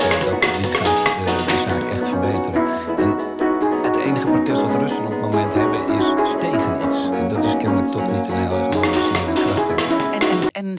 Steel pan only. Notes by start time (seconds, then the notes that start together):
0.00 A#4 C#5
0.21 F#4 B4
1.92 F#3 B3
2.13 A#3 C#4
2.55 B3 E4
2.98 D#4 F#4
3.41 D#4 F#4
3.62 D#4 G#4
3.84 D#4 F#4
4.04 F#3 C#4
4.27 B3 D#4
4.50 G#3 C#4
4.70 G#3 B3
5.33 E4 G#4
5.55 D#4 F#4
5.87 C#4 E4
5.98 D#4 F#4
6.17 E4 G#4
6.52 C#4 E4
6.82 A#3 C#4
7.03 A#3 C#4
7.36 B3 D#4
7.66 A#3 C#4
8.73 D#4 G#4
8.95 D#4 F#4
9.27 C#4 E4
9.35 D#4 F#4
9.56 E4 G#4
9.89 C#4 E4
10.21 D#4 F#4
10.43 D#4 F#4